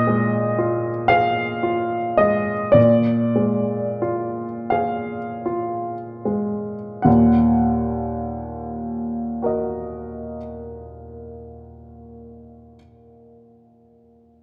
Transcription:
0, 0, Header, 1, 2, 480
1, 0, Start_track
1, 0, Key_signature, -6, "minor"
1, 0, Tempo, 1032702
1, 763, Tempo, 1121495
1, 1243, Tempo, 1271186
1, 1723, Tempo, 1435407
1, 2203, Tempo, 1578947
1, 2684, Time_signature, 12, 3, 24, 8
1, 3643, Tempo, 1503759
1, 4988, End_track
2, 0, Start_track
2, 0, Title_t, "Grand piano"
2, 0, Program_c, 0, 0
2, 0, Control_c, 0, 64, 127
2, 0, Note_on_c, 0, 46, 65
2, 0, Note_on_c, 0, 75, 91
2, 33, Note_on_c, 0, 56, 50
2, 272, Note_on_c, 0, 65, 51
2, 415, Note_off_c, 0, 56, 0
2, 502, Note_on_c, 0, 77, 86
2, 508, Note_off_c, 0, 75, 0
2, 510, Note_on_c, 0, 68, 49
2, 662, Note_off_c, 0, 65, 0
2, 758, Note_on_c, 0, 65, 48
2, 900, Note_off_c, 0, 68, 0
2, 991, Note_off_c, 0, 77, 0
2, 991, Note_on_c, 0, 75, 78
2, 995, Note_on_c, 0, 56, 53
2, 1141, Note_off_c, 0, 65, 0
2, 1214, Note_off_c, 0, 46, 0
2, 1224, Note_on_c, 0, 74, 81
2, 1233, Note_on_c, 0, 46, 57
2, 1240, Note_off_c, 0, 75, 0
2, 1242, Note_off_c, 0, 56, 0
2, 1252, Control_c, 0, 64, 0
2, 1335, Control_c, 0, 64, 127
2, 1466, Note_on_c, 0, 56, 47
2, 1717, Note_on_c, 0, 65, 52
2, 1857, Note_off_c, 0, 56, 0
2, 1946, Note_on_c, 0, 77, 66
2, 1948, Note_off_c, 0, 74, 0
2, 1953, Note_on_c, 0, 68, 47
2, 2099, Note_off_c, 0, 65, 0
2, 2198, Note_on_c, 0, 65, 48
2, 2344, Note_off_c, 0, 68, 0
2, 2441, Note_on_c, 0, 56, 48
2, 2589, Note_off_c, 0, 65, 0
2, 2669, Note_off_c, 0, 46, 0
2, 2675, Note_on_c, 0, 78, 53
2, 2680, Note_off_c, 0, 77, 0
2, 2682, Note_on_c, 0, 39, 48
2, 2682, Note_on_c, 0, 46, 45
2, 2683, Note_off_c, 0, 56, 0
2, 2694, Control_c, 0, 64, 0
2, 2759, Control_c, 0, 64, 127
2, 3405, Note_on_c, 0, 66, 37
2, 3409, Note_on_c, 0, 70, 36
2, 3416, Note_on_c, 0, 75, 37
2, 3691, Note_off_c, 0, 78, 0
2, 3698, Note_off_c, 0, 39, 0
2, 3698, Note_off_c, 0, 46, 0
2, 4457, Note_off_c, 0, 66, 0
2, 4461, Note_off_c, 0, 70, 0
2, 4469, Note_off_c, 0, 75, 0
2, 4988, End_track
0, 0, End_of_file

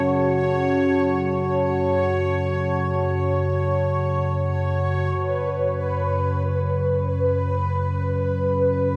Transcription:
0, 0, Header, 1, 4, 480
1, 0, Start_track
1, 0, Tempo, 500000
1, 8602, End_track
2, 0, Start_track
2, 0, Title_t, "Analog synth pad"
2, 0, Program_c, 0, 89
2, 0, Note_on_c, 0, 66, 62
2, 0, Note_on_c, 0, 73, 68
2, 0, Note_on_c, 0, 78, 65
2, 0, Note_on_c, 0, 81, 69
2, 4934, Note_off_c, 0, 81, 0
2, 4945, Note_off_c, 0, 66, 0
2, 4946, Note_off_c, 0, 78, 0
2, 4947, Note_off_c, 0, 73, 0
2, 8602, End_track
3, 0, Start_track
3, 0, Title_t, "Synth texture"
3, 0, Program_c, 1, 99
3, 0, Note_on_c, 1, 73, 67
3, 4959, Note_off_c, 1, 73, 0
3, 4974, Note_on_c, 1, 71, 76
3, 8602, Note_off_c, 1, 71, 0
3, 8602, End_track
4, 0, Start_track
4, 0, Title_t, "Synth drone"
4, 0, Program_c, 2, 95
4, 0, Note_on_c, 2, 42, 71
4, 0, Note_on_c, 2, 49, 65
4, 4943, Note_off_c, 2, 49, 0
4, 4949, Note_off_c, 2, 42, 0
4, 4954, Note_on_c, 2, 49, 73
4, 4960, Note_on_c, 2, 42, 69
4, 8602, Note_off_c, 2, 42, 0
4, 8602, Note_off_c, 2, 49, 0
4, 8602, End_track
0, 0, End_of_file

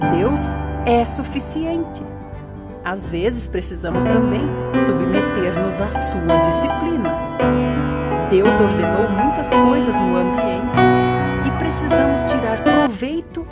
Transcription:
0, 0, Header, 1, 2, 480
1, 0, Start_track
1, 0, Tempo, 873362
1, 24, Time_signature, 9, 3, 24, 8
1, 2183, Tempo, 803213
1, 2663, Tempo, 758534
1, 4103, Tempo, 707547
1, 5543, Tempo, 756620
1, 6023, Tempo, 855920
1, 6503, Tempo, 759494
1, 7818, End_track
2, 0, Start_track
2, 0, Title_t, "Grand piano"
2, 0, Program_c, 0, 0
2, 0, Control_c, 0, 64, 127
2, 0, Note_on_c, 0, 43, 40
2, 0, Note_on_c, 0, 50, 32
2, 7, Note_on_c, 0, 79, 61
2, 10, Note_on_c, 0, 59, 32
2, 13, Note_on_c, 0, 62, 31
2, 37, Control_c, 0, 64, 0
2, 132, Control_c, 0, 64, 127
2, 1444, Note_off_c, 0, 79, 0
2, 2131, Note_off_c, 0, 43, 0
2, 2145, Note_on_c, 0, 40, 51
2, 2150, Note_off_c, 0, 50, 0
2, 2155, Note_off_c, 0, 59, 0
2, 2156, Note_off_c, 0, 62, 0
2, 2169, Note_on_c, 0, 59, 68
2, 2177, Note_on_c, 0, 28, 52
2, 2196, Control_c, 0, 64, 0
2, 2220, Note_off_c, 0, 59, 0
2, 2232, Note_on_c, 0, 57, 62
2, 2258, Note_on_c, 0, 59, 71
2, 2274, Note_off_c, 0, 57, 0
2, 2313, Control_c, 0, 64, 127
2, 2417, Note_on_c, 0, 47, 38
2, 2641, Note_on_c, 0, 60, 70
2, 2655, Note_on_c, 0, 67, 41
2, 2657, Note_off_c, 0, 59, 0
2, 2810, Note_off_c, 0, 47, 0
2, 2895, Note_on_c, 0, 62, 72
2, 2901, Note_off_c, 0, 60, 0
2, 2911, Note_on_c, 0, 71, 46
2, 3056, Note_off_c, 0, 67, 0
2, 3161, Note_on_c, 0, 76, 47
2, 3301, Note_off_c, 0, 71, 0
2, 3407, Note_on_c, 0, 79, 43
2, 3543, Note_off_c, 0, 76, 0
2, 3622, Note_on_c, 0, 64, 92
2, 3628, Note_off_c, 0, 62, 0
2, 3638, Note_on_c, 0, 83, 56
2, 3783, Note_off_c, 0, 79, 0
2, 3880, Note_on_c, 0, 79, 47
2, 4012, Note_off_c, 0, 83, 0
2, 4101, Note_on_c, 0, 76, 50
2, 4253, Note_off_c, 0, 79, 0
2, 4294, Note_off_c, 0, 40, 0
2, 4314, Note_off_c, 0, 28, 0
2, 4337, Note_on_c, 0, 59, 89
2, 4338, Note_off_c, 0, 64, 0
2, 4344, Note_off_c, 0, 76, 0
2, 4351, Note_on_c, 0, 38, 64
2, 4358, Control_c, 0, 64, 0
2, 4449, Control_c, 0, 64, 127
2, 4585, Note_on_c, 0, 50, 46
2, 4823, Note_on_c, 0, 68, 52
2, 4966, Note_off_c, 0, 50, 0
2, 5052, Note_on_c, 0, 56, 84
2, 5059, Note_off_c, 0, 59, 0
2, 5071, Note_on_c, 0, 71, 56
2, 5209, Note_off_c, 0, 68, 0
2, 5310, Note_on_c, 0, 76, 55
2, 5453, Note_off_c, 0, 71, 0
2, 5551, Note_on_c, 0, 80, 59
2, 5680, Note_off_c, 0, 76, 0
2, 5762, Note_on_c, 0, 59, 104
2, 5766, Note_off_c, 0, 56, 0
2, 5776, Note_on_c, 0, 83, 70
2, 5922, Note_off_c, 0, 80, 0
2, 6029, Note_on_c, 0, 80, 56
2, 6172, Note_off_c, 0, 83, 0
2, 6275, Note_on_c, 0, 76, 60
2, 6416, Note_off_c, 0, 80, 0
2, 6473, Note_on_c, 0, 35, 68
2, 6483, Note_off_c, 0, 38, 0
2, 6496, Note_on_c, 0, 66, 112
2, 6500, Note_off_c, 0, 59, 0
2, 6507, Note_off_c, 0, 76, 0
2, 6517, Control_c, 0, 64, 0
2, 6628, Control_c, 0, 64, 127
2, 6751, Note_on_c, 0, 42, 56
2, 6981, Note_off_c, 0, 66, 0
2, 6991, Note_on_c, 0, 66, 51
2, 7126, Note_off_c, 0, 42, 0
2, 7211, Note_on_c, 0, 64, 97
2, 7224, Note_on_c, 0, 71, 57
2, 7365, Note_off_c, 0, 66, 0
2, 7460, Note_on_c, 0, 74, 54
2, 7606, Note_off_c, 0, 71, 0
2, 7686, Note_on_c, 0, 62, 94
2, 7697, Note_off_c, 0, 64, 0
2, 7698, Note_on_c, 0, 78, 54
2, 7818, Note_off_c, 0, 35, 0
2, 7818, Note_off_c, 0, 62, 0
2, 7818, Note_off_c, 0, 74, 0
2, 7818, Note_off_c, 0, 78, 0
2, 7818, End_track
0, 0, End_of_file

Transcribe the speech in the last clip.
Deus é suficiente. Às vezes, precisamos também submeter-nos à sua disciplina. Deus ordenou muitas coisas no ambiente e precisamos tirar proveito